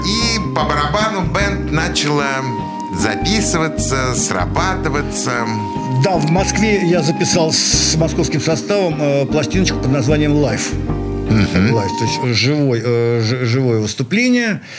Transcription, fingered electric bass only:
0.00 0.15 C2 medium
0.22 0.41 C2 medium
0.45 0.58 C3 medium
0.61 0.94 C2 medium
1.23 1.38 A#1 medium
1.40 1.93 C2 medium
2.99 muted fingered electric bass stroke soft
3.22 3.55 G1 medium
3.78 4.11 G1 medium
4.40 4.54 G1 medium
4.57 5.09 F1 loud
6.15 muted fingered electric bass stroke soft
6.38 6.71 C2 medium
7.73 8.25 C2 loud
9.32 muted fingered electric bass stroke soft
9.54 9.87 G1 medium
10.10 10.43 G1 medium
10.72 10.86 F1 medium
10.89 11.41 G1 loud

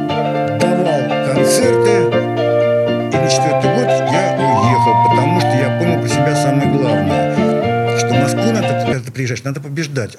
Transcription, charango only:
0.09 0.32 A4 medium
0.09 0.33 D5 medium
0.09 0.34 F5 medium
0.34 0.47 A4 medium
0.34 0.47 D5 medium
0.34 0.46 F5 medium
0.48 0.59 D5 soft
0.48 0.59 F5 soft
0.59 0.83 A4 medium
0.59 0.84 D5 medium
0.59 0.84 F5 medium
0.85 0.98 A4 medium
0.85 0.98 D5 medium
0.85 0.97 F5 medium
0.98 1.10 D5 soft
0.98 1.10 F5 soft
1.10 1.33 A4 medium
1.10 1.35 D5 medium
1.10 1.35 F5 medium
1.35 1.48 A4 medium
1.35 1.48 D5 medium
1.35 1.46 F5 medium
1.47 1.61 D5 soft
1.47 1.60 F5 soft
1.61 1.85 A#4 medium
1.61 1.86 D5 medium
1.61 1.86 F5 medium
1.86 1.99 A#4 soft
1.86 1.99 D5 medium
1.86 1.98 F5 medium
1.99 2.11 D5 soft
1.99 2.11 F5 soft
2.12 2.35 A#4 medium
2.12 2.36 D5 medium
2.12 2.37 F5 medium
2.36 2.49 A#4 medium
2.36 2.49 D5 medium
2.36 2.48 F5 medium
2.49 2.60 D5 soft
2.49 2.61 F5 soft
2.61 2.85 A#4 medium
2.61 2.86 D5 medium
2.61 2.86 F5 medium
2.86 2.99 A#4 medium
2.86 3.00 D5 medium
2.86 2.98 F5 medium
3.00 3.12 D5 soft
3.00 3.12 F5 soft
3.13 3.37 E4 medium
3.13 3.38 G4 medium
3.13 3.37 C5 medium
3.13 3.36 E5 medium
3.13 3.38 G5 medium
3.37 3.50 E4 medium
3.37 3.49 C5 medium
3.37 3.50 E5 medium
3.37 3.48 G5 medium
3.49 3.62 E4 soft
3.49 3.63 C5 soft
3.49 3.62 G5 medium
3.63 3.86 E4 medium
3.63 3.87 C5 medium
3.63 3.85 E5 medium
3.63 3.87 G5 medium
3.86 4.00 E4 medium
3.86 4.00 C5 medium
3.86 3.99 E5 medium
3.86 3.98 G5 medium
4.00 4.12 E4 soft
4.00 4.13 C5 soft
4.00 4.12 G5 medium
4.13 4.36 E4 medium
4.13 4.38 G4 medium
4.13 4.37 C5 medium
4.13 4.35 E5 medium
4.13 4.37 G5 medium
4.36 4.50 E4 medium
4.36 4.49 C5 medium
4.36 4.49 E5 medium
4.36 4.48 G5 medium
4.49 4.62 E4 soft
4.49 4.62 C5 soft
4.49 4.62 G5 soft
4.62 4.84 A#4 medium
4.62 4.86 D5 medium
4.62 4.86 F5 medium
4.85 4.99 A#4 medium
4.85 4.99 D5 medium
4.85 4.97 F5 medium
4.99 5.10 D5 soft
4.99 5.10 F5 soft
5.10 5.33 A#4 medium
5.10 5.34 D5 medium
5.10 5.34 F5 medium
5.35 5.49 A#4 medium
5.35 5.48 D5 medium
5.35 5.47 F5 medium
5.48 5.60 D5 soft
5.48 5.60 F5 soft
5.60 5.84 A#4 medium
5.60 5.85 D5 soft
5.60 5.86 F5 medium
5.85 5.99 A#4 medium
5.85 5.97 D5 medium
5.85 5.96 F5 medium
5.97 6.09 D5 soft
5.97 6.09 F5 soft
6.10 6.33 A4 medium
6.10 6.34 D5 medium
6.10 6.35 F5 medium
6.34 6.48 A4 medium
6.34 6.47 D5 medium
6.34 6.46 F5 medium
6.47 6.60 D5 soft
6.47 6.60 F5 medium
6.60 6.83 A4 medium
6.60 6.84 D5 medium
6.60 6.85 F5 medium
6.85 6.98 A4 medium
6.85 6.97 D5 medium
6.85 6.96 F5 medium
6.97 7.09 D5 soft
6.97 7.09 F5 soft
7.09 7.35 A4 medium
7.09 7.36 D5 medium
7.09 7.36 F5 medium
7.36 7.49 A4 medium
7.36 7.49 D5 medium
7.36 7.47 F5 medium
7.48 7.61 D5 soft
7.48 7.62 F5 soft
7.61 7.85 A#4 medium
7.61 7.86 D5 medium
7.61 7.86 F5 medium
7.86 7.99 A#4 medium
7.86 7.98 D5 medium
7.86 7.97 F5 medium
7.99 8.11 D5 soft
7.99 8.11 F5 soft
8.11 8.35 A#4 medium
8.11 8.36 D5 medium
8.11 8.36 F5 medium
8.36 8.49 A#4 medium
8.36 8.49 D5 medium
8.36 8.48 F5 medium
8.49 8.61 D5 soft
8.49 8.62 F5 soft
8.62 8.85 A#4 medium
8.62 8.86 D5 medium
8.62 8.86 F5 medium
8.86 8.93 A#4 medium
8.86 8.93 D5 medium
8.86 8.93 F5 medium

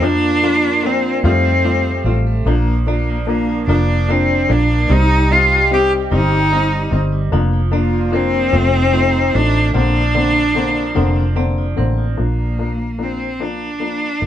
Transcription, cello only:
0.04 0.87 D4 loud
0.86 1.23 C4 medium
1.24 2.12 C4 medium
2.46 2.84 A#3 medium
2.89 3.26 A#3 medium
3.28 3.66 A#3 medium
3.69 4.12 D4 medium
4.10 4.53 C4 medium
4.51 4.93 D4 medium
4.92 5.34 D#4 loud
5.32 5.72 F4 medium
5.73 5.91 G4 loud
6.12 6.98 D#4 medium
7.73 8.16 A#3 medium
8.15 9.37 C4 loud
9.35 9.75 D4 loud
9.76 11.34 D4 loud
12.18 13.04 A#3 medium
13.02 13.43 C4 medium
13.42 14.27 D4 medium

